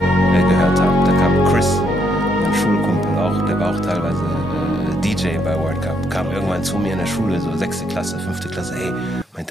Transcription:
Already playing: F#1 F#2 A#3 C#4 F#4 A#4 C#5 A#5 C#6
0.08 C#3
0.33 C#4
0.58 F#4 F#5
0.84 G#4 C#5 G#5
1.10 F#4 A#4 A#5
1.33 C#4 G#4
1.38 G#5
1.60 C#3
1.84 G#1 G#2 G#3 B3 D#4 A#4 A#5 D#6
2.11 D#3
2.89 G#3 B3 D#4 G#4 D#6
2.93 G#5
3.18 D#4 E4 E5
3.46 B3 F#4 F#5
3.74 D#3 E4 E5
4.00 F#1 F#2 B3 C#4 C#6
4.04 D#4 D#5
4.31 C#3
4.60 B3
4.90 C#4
5.13 B3 C#4 C#5 C#6
5.18 B3 C#4 C#5
5.46 C#4
5.76 B3
6.04 C#3
6.30 F#2 A#3 C#4 C#6
6.61 C#3
6.88 A#3 A#4 A#5
7.16 C#4 G#4 G#5
7.45 C#5
7.74 C#4
8.03 F#4 F#5
8.30 C#3
8.55 B1 B2 B3 D#4 D#6
8.84 F#3
9.11 B3

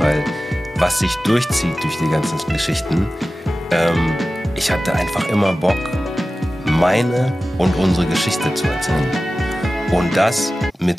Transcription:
Already playing: B1 F#2 D4 F#4 B4
0.02 D4 F#4 A4 B4, kick, closed hi-hat
0.14 D4 F#4 B4, closed hi-hat
0.27 snare, clap, closed hi-hat
0.51 kick, closed hi-hat
0.76 B4, kick, closed hi-hat
1.01 B4, kick, closed hi-hat
1.25 D5, snare, clap, closed hi-hat
1.50 E2 B2 E4 F#4 G#4 C#5, kick, closed hi-hat
1.75 B4, closed hi-hat
1.99 E4 F#4 B4, closed hi-hat
2.11 E4 F#4 G#4, closed hi-hat
2.24 snare, clap, closed hi-hat
2.48 E5, kick, closed hi-hat
2.73 kick, closed hi-hat
2.85 E4 F#4 G#4
2.97 kick, closed hi-hat
3.22 snare, clap, closed hi-hat
3.46 F#2 C#3 A3 F#4 G#4, kick, open hi-hat
3.71 F#2 C#3 F#3 A3 C#4 G#4, closed hi-hat
3.95 A3 F#4 G#4 A4, kick, closed hi-hat
4.08 A3 F#4 C#5, closed hi-hat
4.20 F#3 A3 C#4 G#4, snare, clap, closed hi-hat
4.45 kick, closed hi-hat
4.69 F#2 C#3 F#3 A3 C#4 G#4 B4, kick, closed hi-hat
4.94 F#3 A3 C#4 G#4 B4, kick, closed hi-hat
5.19 C#5, snare, clap, closed hi-hat
5.43 F#3 A3 C#4 G#4 D5, open hi-hat
5.68 B2 F#3 C#4 D#4 F#4 B4 D#5, kick, closed hi-hat
5.81 closed hi-hat
5.93 C#4 D#4 F#4 C#5, kick, closed hi-hat
6.05 C#4 D#4 F#4, closed hi-hat
6.17 F#3 C#4 D#4 F#4, snare, clap, closed hi-hat
6.42 kick, snare, closed hi-hat
6.67 B2 F#3 C#4 D#4 F#4 F#5, kick, snare, closed hi-hat
6.79 C#4 D#4 B4
6.92 C#4 D#4 F#4, closed hi-hat, high tom
7.16 closed hi-hat, mid tom
7.28 mid tom
7.41 C#4 D#4 F#4, floor tom, open hi-hat
7.53 floor tom
7.65 F#2 C#3 E3 A3 C#4 E4 F#4 A4 F#5, kick, open hi-hat, crash
7.90 E3 A3 C#4 A4, kick, open hi-hat
8.03 A3 C#4 E4 F#4
8.14 F#2 C#3 E3 A3 C#4 A4 C#5, snare, clap, open hi-hat
8.39 E3 A3 C#4 E4 F#4 A4 B4, snare, open hi-hat
8.64 E3 A3 C#4 A4, kick, open hi-hat
8.89 E3 A3 C#4 E4 F#4 A4, kick, open hi-hat
9.13 F#2 C#3 E3 A3 C#4 E4 F#4 A4, snare, clap, open hi-hat
9.38 F#4, kick, open hi-hat
9.63 G#2 C#3 G#3 C#4 E4 G#4 E5, kick, open hi-hat
9.87 G#3 C#4 E4 G#4, kick, open hi-hat
10.00 G#3 C#4 E4 G#4
10.12 G#2 C#3 G#3 C#4 E4 G#4, snare, clap, open hi-hat
10.37 G#3 C#4 E4 G#4 B4, open hi-hat
10.61 G#3 C#4 E4 G#4 G#5, kick, open hi-hat

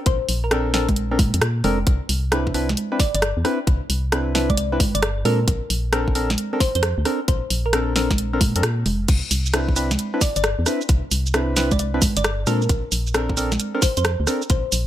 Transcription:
0.06 A#1 C5, kick, closed hi-hat
0.29 A#1, open hi-hat
0.44 A#4
0.51 C4 D4 A4 A#4, cross-stick, closed hi-hat
0.74 C4 D4 A4 A#4, snare, open hi-hat
0.89 kick, closed hi-hat, high conga
0.96 closed hi-hat
1.11 C4 D4 A4 A#4
1.19 A#2, kick, open hi-hat, high conga
1.34 F2, closed hi-hat
1.42 A#2, cross-stick, closed hi-hat
1.64 F1 C4 D4 A4 A#4, open hi-hat, high conga
1.87 C2, kick, closed hi-hat
2.09 C2, open hi-hat
2.32 C4 D4 E4 B4, cross-stick, closed hi-hat
2.47 kick
2.54 C4 D4 E4 B4, open hi-hat
2.69 snare, closed hi-hat, high conga
2.77 closed hi-hat
2.92 C4 D4 E4 B4
3.00 D5, kick, snare, open hi-hat
3.15 G1 D5, closed hi-hat
3.22 cross-stick, closed hi-hat
3.37 E2
3.45 C4 D4 E4 B4, cross-stick, open hi-hat
3.67 C2, kick, closed hi-hat
3.90 C2, open hi-hat
4.12 C4 D4 E4 B4, cross-stick, closed hi-hat
4.35 C4 D4 E4 B4, snare, open hi-hat
4.50 D5, kick, closed hi-hat, high conga
4.57 D5, closed hi-hat
4.72 C4 D4 E4 B4
4.80 G1, kick, open hi-hat, high conga
4.95 G1 D5, closed hi-hat
5.02 D5, cross-stick, closed hi-hat
5.25 A#2 C4 D4 A4 A#4, open hi-hat, high conga
5.48 A#1, kick, closed hi-hat
5.70 A#1, open hi-hat
5.93 C4 D4 A4 A#4, cross-stick, closed hi-hat
6.08 kick
6.15 C4 D4 A4 A#4, open hi-hat
6.30 snare, closed hi-hat, high conga
6.38 closed hi-hat
6.53 C4 D4 A4 A#4
6.60 C5, kick, snare, open hi-hat
6.75 F2 C5, closed hi-hat
6.83 cross-stick, closed hi-hat
6.98 D2
7.05 C4 D4 A4 A#4, cross-stick, open hi-hat
7.28 A#1 C5, kick, closed hi-hat
7.50 A#1, open hi-hat
7.66 A#4
7.73 C4 D4 A4 A#4, cross-stick, closed hi-hat
7.96 C4 D4 A4 A#4, snare, open hi-hat
8.11 kick, snare, closed hi-hat, high conga
8.18 closed hi-hat
8.33 C4 D4 A4 A#4
8.41 A#2, kick, open hi-hat, high conga
8.56 F2 C4 D4 A4 A#4, closed hi-hat
8.63 A#2, cross-stick, closed hi-hat
8.86 F1, open hi-hat, high conga
9.08 C2, kick, closed hi-hat, crash, shaker
9.31 C2, open hi-hat, shaker
9.46 shaker
9.54 C4 D4 E4 B4, cross-stick, closed hi-hat, shaker
9.69 kick
9.76 C4 D4 E4 B4, open hi-hat, shaker
9.91 snare, closed hi-hat, high conga, shaker
9.99 closed hi-hat, shaker
10.14 C4 D4 E4 B4
10.21 D5, kick, snare, open hi-hat, shaker
10.36 G1 D5, closed hi-hat, shaker
10.44 cross-stick, closed hi-hat, shaker
10.59 E2
10.66 C4 D4 E4 B4, cross-stick, open hi-hat, shaker
10.81 shaker
10.89 C2, kick, closed hi-hat, shaker
11.11 C2, open hi-hat, shaker
11.26 shaker
11.34 C4 D4 E4 B4, cross-stick, closed hi-hat, shaker
11.57 C4 D4 E4 B4, snare, open hi-hat, shaker
11.71 D5, kick, closed hi-hat, high conga, shaker
11.79 D5, closed hi-hat, shaker
11.94 C4 D4 E4 B4
12.02 G1, kick, open hi-hat, high conga, shaker
12.17 G1 D5, closed hi-hat, shaker
12.24 D5, cross-stick, closed hi-hat, shaker
12.47 A#2 C4 D4 A4 A#4, open hi-hat, high conga, shaker
12.62 shaker
12.69 A#1, kick, closed hi-hat, shaker
12.92 A#1, open hi-hat, shaker
13.07 shaker
13.14 C4 D4 A4 A#4, cross-stick, closed hi-hat, shaker
13.29 kick
13.37 C4 D4 A4 A#4, open hi-hat, shaker
13.52 snare, closed hi-hat, high conga, shaker
13.60 closed hi-hat, shaker
13.75 C4 D4 A4 A#4
13.82 C5, kick, snare, open hi-hat, shaker
13.97 F2 C5, closed hi-hat, shaker
14.05 cross-stick, closed hi-hat, shaker
14.20 D2
14.27 C4 D4 A4 A#4, cross-stick, open hi-hat, shaker
14.42 shaker
14.50 A#1 C5, kick, closed hi-hat, shaker
14.72 A#1, open hi-hat, shaker

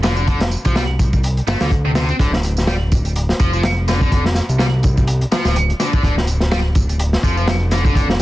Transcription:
Already playing: F1
0.03 D3, snare, closed hi-hat, tambourine
0.17 D3, tambourine
0.27 D3, kick, closed hi-hat, tambourine
0.40 snare, closed hi-hat
0.51 tambourine
0.65 C2 F3, kick, closed hi-hat, tambourine
0.76 G3, snare, closed hi-hat, tambourine
0.99 kick, closed hi-hat, tambourine
1.13 kick, tambourine
1.23 closed hi-hat, tambourine
1.37 closed hi-hat
1.47 G1 A3, snare, closed hi-hat, tambourine
1.61 D2 D3, snare, closed hi-hat, tambourine
1.71 kick, closed hi-hat, tambourine
1.85 C3
1.95 C3, snare, closed hi-hat, tambourine
2.09 C4, tambourine
2.19 D1 D3, kick, closed hi-hat, tambourine
2.33 snare
2.43 closed hi-hat, tambourine
2.57 snare, tambourine
2.67 G3, snare, closed hi-hat, tambourine
2.92 kick, closed hi-hat, tambourine
3.05 closed hi-hat, tambourine
3.16 closed hi-hat, tambourine
3.29 snare
3.40 F1 F3, kick, closed hi-hat, tambourine
3.53 F3, tambourine
3.63 snare, closed hi-hat, tambourine
3.88 D3, snare, closed hi-hat, tambourine
4.01 D3, kick, tambourine
4.12 D3, kick, closed hi-hat, tambourine
4.26 snare
4.35 snare, closed hi-hat, tambourine
4.49 C2, closed hi-hat, tambourine
4.59 G3, snare, closed hi-hat
4.83 kick, closed hi-hat, tambourine
4.97 kick, tambourine
5.07 closed hi-hat, tambourine
5.21 closed hi-hat
5.32 F3, snare, closed hi-hat, tambourine
5.45 D1 F3, snare, tambourine
5.56 closed hi-hat, tambourine
5.70 closed hi-hat
5.80 D3, snare, closed hi-hat, tambourine
5.93 D3, kick, tambourine
6.03 D1 D3, kick, closed hi-hat, tambourine
6.18 snare
6.27 closed hi-hat, tambourine
6.40 snare, tambourine
6.52 G3, snare, closed hi-hat, tambourine
6.75 kick, closed hi-hat, tambourine
6.89 closed hi-hat, tambourine
6.99 closed hi-hat, tambourine
7.13 snare
7.23 F1 F3, kick, closed hi-hat, tambourine
7.37 F3, tambourine
7.47 snare, closed hi-hat, tambourine
7.71 D3, snare, closed hi-hat, tambourine
7.85 D3, kick, tambourine
7.95 D3, kick, closed hi-hat, tambourine
8.10 snare

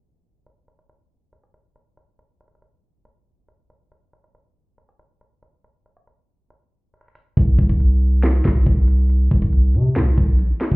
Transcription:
0.46 closed hi-hat
0.68 closed hi-hat
0.79 closed hi-hat
0.89 closed hi-hat
1.33 closed hi-hat
1.44 closed hi-hat
1.54 closed hi-hat
1.76 closed hi-hat
1.97 closed hi-hat
2.19 closed hi-hat
2.41 closed hi-hat
2.48 closed hi-hat
2.55 closed hi-hat
2.62 closed hi-hat
3.05 closed hi-hat
3.48 closed hi-hat
3.70 closed hi-hat
3.92 closed hi-hat
4.13 closed hi-hat
4.24 closed hi-hat
4.35 closed hi-hat
4.78 closed hi-hat
4.89 closed hi-hat
4.99 closed hi-hat
5.21 closed hi-hat
5.43 closed hi-hat
5.64 closed hi-hat
5.86 closed hi-hat
5.97 closed hi-hat
6.07 closed hi-hat
6.50 closed hi-hat
6.94 closed hi-hat
7.01 closed hi-hat
7.08 closed hi-hat
7.15 closed hi-hat
7.37 C2, kick, closed hi-hat
7.59 C2, kick, closed hi-hat
7.69 kick, closed hi-hat
7.80 closed hi-hat
8.23 snare, clap, closed hi-hat
8.34 closed hi-hat
8.45 C2, kick, snare, clap, closed hi-hat
8.66 C2, kick, closed hi-hat
8.88 closed hi-hat
9.10 closed hi-hat
9.31 C2, kick, closed hi-hat
9.38 kick, closed hi-hat
9.46 closed hi-hat
9.53 closed hi-hat
9.75 C3, open hi-hat
9.96 C2, snare, clap, closed hi-hat
10.18 C2, kick
10.39 A#1, closed hi-hat
10.61 snare, clap, closed hi-hat
10.72 C2, kick

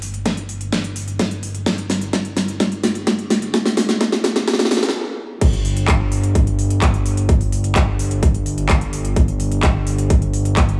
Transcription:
Already playing: G1
0.02 open hi-hat
0.14 closed hi-hat
0.26 kick, snare, closed hi-hat
0.37 closed hi-hat
0.49 open hi-hat
0.61 closed hi-hat
0.72 kick, snare, closed hi-hat
0.84 closed hi-hat
0.96 open hi-hat
1.08 closed hi-hat
1.19 kick, snare, closed hi-hat
1.31 closed hi-hat
1.43 open hi-hat
1.55 closed hi-hat
1.66 kick, snare, closed hi-hat
1.78 closed hi-hat
1.90 snare, open hi-hat
2.01 closed hi-hat
2.13 kick, snare, closed hi-hat
2.25 closed hi-hat
2.37 snare, open hi-hat
2.48 closed hi-hat
2.60 kick, snare, closed hi-hat
2.72 closed hi-hat
2.83 snare, open hi-hat
2.95 closed hi-hat
3.07 kick, snare, closed hi-hat
3.19 closed hi-hat
3.30 snare, open hi-hat
3.42 closed hi-hat
3.54 kick, snare, closed hi-hat
3.66 snare, open hi-hat
3.77 snare, open hi-hat
3.89 snare, closed hi-hat
4.01 kick, snare, closed hi-hat
4.12 snare, closed hi-hat
4.24 snare, open hi-hat
4.36 snare, closed hi-hat
4.48 kick, snare, closed hi-hat
4.53 snare
4.59 snare, closed hi-hat
4.65 snare
4.71 snare, open hi-hat
4.77 snare
4.83 snare, closed hi-hat
4.89 snare
5.41 G1, kick, closed hi-hat, crash
5.53 closed hi-hat
5.65 open hi-hat
5.77 closed hi-hat
5.88 kick, clap, closed hi-hat
6.12 open hi-hat
6.24 closed hi-hat
6.35 kick, closed hi-hat
6.47 closed hi-hat
6.59 open hi-hat
6.70 closed hi-hat
6.82 kick, clap, closed hi-hat
6.94 closed hi-hat
7.06 open hi-hat
7.17 closed hi-hat
7.29 kick, closed hi-hat
7.41 open hi-hat
7.52 open hi-hat
7.64 closed hi-hat
7.76 kick, clap, closed hi-hat
7.99 open hi-hat
8.11 closed hi-hat
8.23 kick, closed hi-hat
8.34 closed hi-hat
8.46 open hi-hat
8.58 closed hi-hat
8.69 kick, clap, closed hi-hat
8.81 closed hi-hat
8.93 open hi-hat
9.05 closed hi-hat
9.16 kick, closed hi-hat
9.28 closed hi-hat
9.40 open hi-hat
9.52 closed hi-hat
9.63 kick, clap, closed hi-hat
9.87 open hi-hat
9.98 closed hi-hat
10.10 kick, closed hi-hat
10.22 closed hi-hat
10.34 open hi-hat
10.45 closed hi-hat
10.57 kick, clap, closed hi-hat
10.69 closed hi-hat

